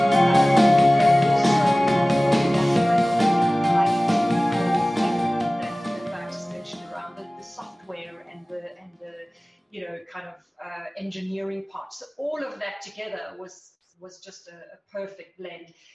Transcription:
Already playing: C2 G#3 C#4 F4 G#4 F5 C#6
0.12 C#3 F3 G#3 C#4 F4 G5, hi-hat pedal, open hi-hat
0.34 C#2 G#3 C#4 F4, hi-hat pedal, open hi-hat, tambourine
0.56 C#2 F3 G#3 C#4 F4 F5, snare, hi-hat pedal, open hi-hat, tambourine
0.78 C#2 G#3 C#4 F4, kick, hi-hat pedal, open hi-hat, tambourine
0.99 C#2 C#3 F3 G#3 C#4 F4 F5, kick, hi-hat pedal, open hi-hat, tambourine
1.21 G#3 C#4 F4, kick, hi-hat pedal, open hi-hat, tambourine
1.44 C#2 F3 G#3 C#4 F4 G#5, snare, hi-hat pedal, open hi-hat, tambourine
1.65 C2 G#3 C#4 F4, hi-hat pedal, open hi-hat, tambourine
1.87 C#3 F3 G#3 C#4 F4, kick, hi-hat pedal, open hi-hat, tambourine
2.09 C#2 G#3 C#4 F4, kick, hi-hat pedal, open hi-hat, tambourine
2.31 C#2 F3 G#3 C#4 F4, snare, hi-hat pedal, open hi-hat, tambourine
2.53 C#2 G#3 C#4 F4, kick, hi-hat pedal, open hi-hat, tambourine
2.75 A#1 A#2 F3 A#3 D4 F4 A#4 F5 D6, kick, hi-hat pedal, open hi-hat, tambourine
2.97 A#3 D4 F4, kick, hi-hat pedal, open hi-hat, tambourine
3.19 A#1 F3 A#3 D4 F4 G5, snare, hi-hat pedal, open hi-hat, tambourine
3.42 G#1 A#3 D4 F4, hi-hat pedal, open hi-hat, tambourine
3.63 A#2 F3 A#3 D4 F4 G5, hi-hat pedal, open hi-hat, tambourine
3.86 A#1 A#3 D4 F4, hi-hat pedal, open hi-hat, tambourine
4.08 A#1 F3 A#3 D4 F4 F5, snare, hi-hat pedal, open hi-hat, tambourine
4.30 A#1 A#3 D4 F4 G#5, kick, hi-hat pedal, open hi-hat, tambourine
4.52 A#1 A#2 F3 A#3 D4 F4 G5, kick, hi-hat pedal, open hi-hat, tambourine
4.74 A#3 D4 F4 G#5, kick, hi-hat pedal, open hi-hat, tambourine
4.96 A#1 F3 A#3 D4 F4 G5, snare, hi-hat pedal, open hi-hat, tambourine
5.05 G#5
5.11 G5
5.18 G#1 A#3 D4 F4, hi-hat pedal, open hi-hat, tambourine
5.40 A#2 F3 A#3 D4 F4 F5, kick, hi-hat pedal, open hi-hat
5.62 A#1 A#3 D4 F4 D5, kick, hi-hat pedal, open hi-hat, tambourine
5.84 A#1 F3 A#3 D4 F4, snare, hi-hat pedal, open hi-hat, tambourine
6.05 F1 F3 G#3 C4 F4 G#4 F5 C6, kick, hi-hat pedal, open hi-hat, tambourine
6.29 F2 C3 F3 G#3 C4 F4 D#5, hi-hat pedal, open hi-hat, tambourine
6.51 F3 G#3 C4 F4, kick, hi-hat pedal, open hi-hat, tambourine
6.72 F1 F3 G#3 C4 F4 F5, snare, hi-hat pedal, open hi-hat, tambourine
6.95 F1 F3 G#3 C4 F4, hi-hat pedal, open hi-hat, tambourine
7.16 F2 C3 F3 G#3 C4 F4 G#5, hi-hat pedal, open hi-hat, tambourine
7.38 F1 F3 G#3 C4 F4, hi-hat pedal, open hi-hat, tambourine
7.59 F1 F3 G#3 C4 F4, snare, hi-hat pedal, open hi-hat, tambourine
7.82 F1 F3 G#3 C4 F4 D6, kick, hi-hat pedal, open hi-hat, tambourine
8.04 F1 F2 C3 F3 G#3 C4 F4, kick, hi-hat pedal, open hi-hat, tambourine
8.25 F3 G#3 C4 F4, kick, hi-hat pedal, open hi-hat
8.48 F1 F3 G#3 C4 F4, snare, hi-hat pedal, open hi-hat, tambourine
8.70 G1 F3 G#3 C4 F4, hi-hat pedal, open hi-hat, tambourine
8.93 F2 C3 F3 G#3 C4 F4, kick, snare
9.05 snare
9.15 F1 F3 G#3 C4 F4, tambourine
9.26 high tom
9.36 F1 F3 G#3 C4 F4, mid tom, tambourine
9.58 F1 F3 G#3 C4 F4, floor tom, tambourine
9.70 floor tom

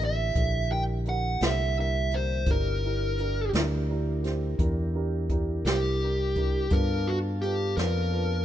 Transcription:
Already playing: A1 D3 A#3 D4 E4 G4
0.00 E4 G4 A#4, closed hi-hat
0.05 E5
0.35 A#1 D4 E4 G4 A4, kick, closed hi-hat
0.70 D4 E4 G4 A#4 G5
1.05 D4 E4 G4 A#4, closed hi-hat
1.09 F#5
1.41 C2 D4 E4 G4 A4, snare, closed hi-hat
1.46 E5
1.77 D4 E4 G4 A#4 E5
2.11 D4 E4 G4 A#4 C5, closed hi-hat
2.46 G1 D4 E4 G4 A#4, kick, closed hi-hat
2.50 G4 A#4
2.84 D4 E4 G4 A#4
3.18 D4 E4 G4 A#4, closed hi-hat
3.53 D2 D4 E4 G4 A#4, snare, closed hi-hat
3.88 D4 E4 G4 A#4
4.23 D4 E4 G4 C5, snare, closed hi-hat
4.58 E2 D4 E4 G4 A#4, kick, closed hi-hat
4.94 D4 E4 G4 A#4
5.29 D4 E4 G4 A#4, kick, closed hi-hat
5.64 C2 D4 E4 G4 A#4, snare, closed hi-hat
6.02 D4 E4 G4 A#4
6.35 D4 E4 G4 A#4, kick, closed hi-hat
6.70 G2 B3 D4 F4 A4 A#4 B4 F5 A5, kick, closed hi-hat
7.06 D4 F4 F#4 A4 B4
7.42 D4 F4 G4 A4 B4, closed hi-hat
7.77 F2 D4 F4 A4 A#4 B4, snare, closed hi-hat
8.11 D4 F4 A4 B4

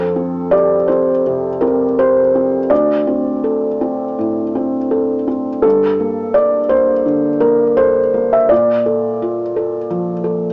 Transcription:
Already playing: F2 A4
0.16 C4
0.51 G4 D5
0.88 C4 C5
1.27 C3
1.61 C4 A#4
1.99 G4 C5
2.35 C4
2.70 D2 D5
3.07 C4
3.44 A4
3.81 C4
4.19 A2
4.55 C4
4.91 A4
5.28 C4
5.62 G2 A4
6.00 A#3
6.34 A4 D5
6.69 A#3 C5
7.06 D3
7.40 A#3 A#4
7.77 A4 C5
8.14 A#3
8.33 E5
8.49 A#2 D5
8.86 A4
9.22 F4
9.56 A4
9.90 F3
10.24 A4

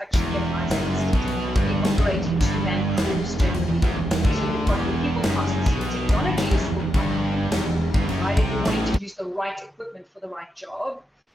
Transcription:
0.13 E1 E2, kick, crash
0.70 F#1 F#2, snare, crash
1.00 snare
1.13 B1 B2, kick
1.28 crash
1.55 G1 G2, kick
1.85 snare, crash
1.98 F#1 F#2, kick
2.12 E1 E2
2.27 E1 E2
2.40 G1 G2, kick, crash
2.97 E1 E2, snare, crash
3.11 E1 E2
3.40 G1 G2, kick
3.54 E1 E2, crash
3.68 E1 E2
3.82 E1 E2, kick, snare
3.97 E1 E2
4.11 E1 E2, snare, crash
4.25 D2 D3, kick
4.67 E1 E2, kick, crash
5.23 F#1 F#2, snare, crash
5.66 B1 B2, kick
5.81 crash
6.09 G1 G2, kick, snare
6.37 snare, crash
6.51 F#1 F#2, kick
6.65 E1 E2
6.79 E1 E2
6.94 G1 G2, kick, crash
7.51 E1 E2, snare, crash
7.65 E1 E2
7.94 G1 G2, kick
8.08 F#1 F#2, crash
8.36 C2 C3, kick
8.65 A1 A2, snare, crash
8.94 E1 E2, kick

